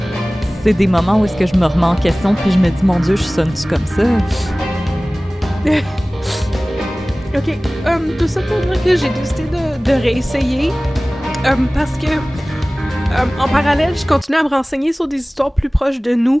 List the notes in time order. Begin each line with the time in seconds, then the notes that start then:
Already playing: G#3 A#3 D4
0.01 A#1 G#4 C5 D5
0.13 A#2 G#3 F4 D5, muted clean electric guitar stroke, closed hi-hat, tambourine
0.30 muted clean electric guitar stroke, snare, closed hi-hat
0.41 A#1, muted clean electric guitar stroke, kick, closed hi-hat, tambourine, muted conga, low conga
0.58 muted clean electric guitar stroke
0.70 A#2, closed hi-hat, tambourine, muted conga
0.86 muted clean electric guitar stroke, closed hi-hat
0.98 A#2, muted clean electric guitar stroke, kick, snare, clap, tambourine, high conga
1.14 G#4 C5 D5, closed hi-hat
1.26 C2 C3 D4 D#4 A#4 D5, open hi-hat, tambourine, high conga
1.42 muted clean electric guitar stroke, closed hi-hat
1.54 muted clean electric guitar stroke, kick, closed hi-hat, tambourine
1.69 D#4 A#4 D5
1.81 C3 A#3 D#4 G4 A#4 D5, closed hi-hat, tambourine, muted conga
1.98 muted clean electric guitar stroke, kick, closed hi-hat
2.09 C2 A#3 G4 D5, muted clean electric guitar stroke, kick, snare, clap, tambourine, high conga
2.24 C2 D#4 A#4 D5, closed hi-hat
2.37 C3 A#3 G4 D5, muted clean electric guitar stroke, closed hi-hat, tambourine
2.54 muted clean electric guitar stroke, snare, closed hi-hat
2.63 C2, muted clean electric guitar stroke, kick, closed hi-hat, muted conga, low conga
2.81 muted clean electric guitar stroke, closed hi-hat
2.92 C3 D#4 A#4 D5, closed hi-hat, tambourine, muted conga
3.08 D#4 A#4 D5, closed hi-hat
3.20 C3 D#4 A#4 D5, kick, snare, clap, tambourine, high conga
3.36 muted clean electric guitar stroke, closed hi-hat
3.48 G1, muted clean electric guitar stroke, open hi-hat, tambourine, high conga
3.64 D#4 A#4 D5, closed hi-hat
3.75 F1 F3 G4 G#4, muted clean electric guitar stroke, kick, closed hi-hat, tambourine
3.90 G#3 D#4 G4
4.03 F2 G#3 D#4 G4 C5, closed hi-hat, tambourine, muted conga
4.19 muted clean electric guitar stroke, kick, closed hi-hat
4.31 F1 G#3 G4 C5, muted clean electric guitar stroke, kick, snare, clap, tambourine, high conga
4.46 F1 G#3 D#4 G4
4.59 F2 G#3 G4 C5, muted clean electric guitar stroke, closed hi-hat, tambourine
4.74 muted clean electric guitar stroke, snare, closed hi-hat
4.87 F1, muted clean electric guitar stroke, kick, closed hi-hat, muted conga, low conga
5.02 muted clean electric guitar stroke, closed hi-hat
5.14 F2, closed hi-hat, tambourine, muted conga
5.30 muted clean electric guitar stroke, closed hi-hat
5.42 F2 G#3 D#4 G4, kick, snare, clap, tambourine, high conga
5.59 muted clean electric guitar stroke
5.70 G1, muted clean electric guitar stroke, open hi-hat, tambourine, high conga
5.85 G#3 D#4 G4, closed hi-hat
5.97 G#1 G#3 C4 G4, muted clean electric guitar stroke, kick, closed hi-hat, tambourine
6.13 C4 G4 A#4
6.25 G#2 G3 C4 D#4 G4 A#4 C5, closed hi-hat, tambourine, muted conga
6.41 muted clean electric guitar stroke, kick, closed hi-hat
6.51 G#1 G3 D#4 C5, muted clean electric guitar stroke, kick, snare, clap, tambourine, high conga
6.68 G#1 C4 G4 A#4
6.78 G#2 G3 D#4 C5, muted clean electric guitar stroke, closed hi-hat, tambourine
6.97 muted clean electric guitar stroke, snare, closed hi-hat
7.08 G#1, muted clean electric guitar stroke, kick, closed hi-hat, tambourine, muted conga, low conga
7.24 muted clean electric guitar stroke, closed hi-hat
7.37 G#2, closed hi-hat, tambourine, muted conga
7.52 muted clean electric guitar stroke, closed hi-hat
7.64 G#2 C4 G4 A#4, kick, snare, clap, tambourine, high conga
7.80 muted clean electric guitar stroke, closed hi-hat
7.92 G#1, muted clean electric guitar stroke, open hi-hat, tambourine, high conga
8.07 C4 G4 A#4, closed hi-hat
8.19 A#1 A#3 D4, muted clean electric guitar stroke, kick, closed hi-hat, tambourine
8.38 G#4 C5 D5
8.47 A#2 G#3 F4 G#4 C5 D5, closed hi-hat, tambourine
8.63 muted clean electric guitar stroke, kick, closed hi-hat
8.75 A#1 G#3 F4 C5, muted clean electric guitar stroke, kick, snare, clap, tambourine, high conga
8.91 A#1 G#4 C5 D5
9.02 A#2 G#3 F4 C5, muted clean electric guitar stroke, closed hi-hat, tambourine
9.18 muted clean electric guitar stroke, closed hi-hat
9.30 A#1, muted clean electric guitar stroke, kick, closed hi-hat, muted conga, low conga
9.45 muted clean electric guitar stroke, closed hi-hat
9.57 A#2, closed hi-hat, tambourine, muted conga
9.73 muted clean electric guitar stroke, closed hi-hat
9.85 A#2 G#4 C5 D5, kick, snare, clap, tambourine, high conga
10.01 muted clean electric guitar stroke, closed hi-hat
10.12 C2 C3 D4 D#4, muted clean electric guitar stroke, open hi-hat, tambourine, high conga
10.28 D#4 A#4 D5, closed hi-hat
10.40 muted clean electric guitar stroke, kick, closed hi-hat, tambourine
10.59 D#4 A#4 D5
10.69 C3 G3 D#4 A#4 D5, closed hi-hat, tambourine
10.84 muted clean electric guitar stroke, kick, closed hi-hat
10.95 C2 G3 D#4 A#4, muted clean electric guitar stroke, kick, snare, clap, tambourine, high conga
11.12 C2 D#4 A#4 D5
11.23 C3 G3 D#4 A#4, muted clean electric guitar stroke, closed hi-hat, tambourine
11.38 muted clean electric guitar stroke, closed hi-hat
11.51 C2, muted clean electric guitar stroke, kick, closed hi-hat, tambourine, muted conga, low conga
11.67 muted clean electric guitar stroke
11.79 C3, closed hi-hat, tambourine, muted conga
11.94 muted clean electric guitar stroke, closed hi-hat
12.05 C3 D#4 A#4 D5, kick, snare, clap, tambourine, high conga
12.22 muted clean electric guitar stroke, closed hi-hat
12.34 G1, muted clean electric guitar stroke, open hi-hat, tambourine, high conga
12.49 D#4 A#4 D5, closed hi-hat
12.62 F1 F3 G4 G#4, muted clean electric guitar stroke, kick, closed hi-hat, tambourine
12.77 G#3 D#4 G4, closed hi-hat
12.89 F2 G#3 D#4 G4 C5, closed hi-hat, tambourine
13.03 muted clean electric guitar stroke, kick, closed hi-hat
13.16 F1 G#3 G4 C5, muted clean electric guitar stroke, kick, snare, clap, tambourine, high conga
13.32 F1 G#3 D#4 G4, closed hi-hat
13.43 F2 G#3 G4 C5, muted clean electric guitar stroke, closed hi-hat
13.59 muted clean electric guitar stroke, snare, closed hi-hat
13.72 F1, muted clean electric guitar stroke, kick, closed hi-hat, muted conga, low conga
13.88 muted clean electric guitar stroke, closed hi-hat
14.01 F2, closed hi-hat, tambourine, muted conga
14.16 muted clean electric guitar stroke, closed hi-hat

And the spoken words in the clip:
c'est des moments où est-ce que je me remets en question, puis je me dis, mon Dieu, je sonne-tu comme ça? OK. Um, tout ça pour dire que j'ai décidé de, réessayer. Um, parce que, um, en parallèle, je continue à me renseigner sur des histoires plus proches de nous,